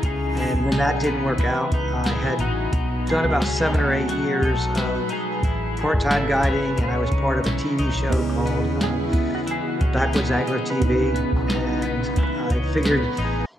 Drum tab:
CC |----------------|----------------|----------------|x---------------|
HH |x-x-x-x-x-x-x-x-|x-x-x-x-x-x-x-x-|x-x-x-x-x-x-x-x-|x-x-x-x-x-x-x-x-|
SD |----o-------o---|----o-------o---|----o-o-----o---|----o-------o---|
BD |o--o----o-o-----|o-----o---o-----|o--o--o-o-o-----|o-----o---o-----|

CC |----------------|
HH |x-x-x-x-x-x-x-x-|
SD |----o-------o---|
BD |o--o----o-o-----|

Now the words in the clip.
And when that didn't work out, I had done about seven or eight years of part-time guiding, and I was part of a TV show called uh, Backwoods Angler TV. And I figured